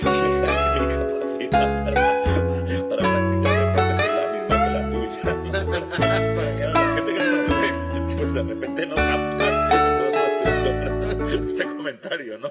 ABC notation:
X:1
M:4/4
L:1/16
Q:"Swing" 1/4=81
K:F#m
V:1 name="Resonator guitar played with a steel bar"
[Fc]2 [Ge]6 [G^e]2 [Bg]6 | [Ec]2 [Ge]2 [Af] [Ge]3 [Af]6 z2 | [K:A] [Ae]4 [Ec]2 [DB]2 [Ec]6 z2 | [Fd]2 [Ge]2 [Af]2 [Ge]2 [Fd]6 z2 |]
V:2 name="Vibraphone"
F2 G6 G2 B6 | E2 G2 A G3 A6 z2 | [K:A] A4 E2 D2 E6 z2 | F2 G2 A2 G2 F6 z2 |]
V:3 name="Ukulele"
[CFGB]2 [CFB]2 [CFGB]2 [CFB]2 [C^EGB]2 [CEB]2 [CEGB]2 [CEB]2 | [EFAc]2 [EF]2 [EFAc]2 [EF]2 [EFAc]2 [EFA]2 [EFAc]2 [EFA]2 | [K:A] [CEAc]2 [CEc]2 [CEAc]2 [Ec]2 [CEAc]2 [CEc]2 [CEAc]2 [CEc]2 | [DFAd]2 [DFd]2 [DFAd]2 [DFd]2 [DFAd]2 [DFd]2 [DFAd]2 [DFd]2 |]
V:4 name="Upright bass" clef=bass
C,,8 C,,4 ^E,,4 | F,,8 C,,4 E,,4 | [K:A] A,,,8 E,,8 | D,,8 A,,,8 |]